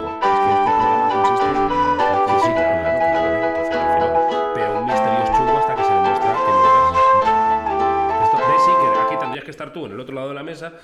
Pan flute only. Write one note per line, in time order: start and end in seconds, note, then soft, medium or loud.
0.23 0.69 G4 medium
0.67 1.13 A4 medium
1.11 1.54 G4 medium
1.55 1.68 G4 medium
1.69 2.00 B4 medium
1.99 2.16 D5 medium
2.15 2.28 G4 medium
2.29 2.41 G4 medium
2.42 4.56 E4 medium
4.89 5.33 C5 medium
5.32 5.76 A4 medium
5.77 6.17 G4 medium
6.21 6.33 G4 medium
6.36 6.89 C5 medium
6.96 7.21 C5 medium
7.25 7.70 A4 medium
7.69 8.14 G4 medium
8.12 8.38 A4 medium
8.39 9.20 C5 medium